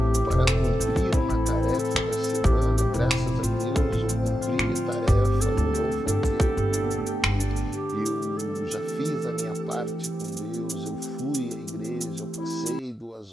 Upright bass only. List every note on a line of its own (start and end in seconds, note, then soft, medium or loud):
0.00 0.21 A1 medium
0.30 0.70 E1 medium
0.79 0.90 A1 medium
1.29 1.69 A1 medium
1.95 2.06 A1 medium
2.44 2.84 A1 loud
2.94 3.34 E1 loud
3.43 3.54 A1 medium
3.92 4.32 A1 medium
4.58 4.69 A1 medium
5.08 5.48 G1 loud
5.57 5.97 D2 medium
6.07 6.18 G1 medium
6.57 6.97 G1 medium
7.23 7.63 G1 medium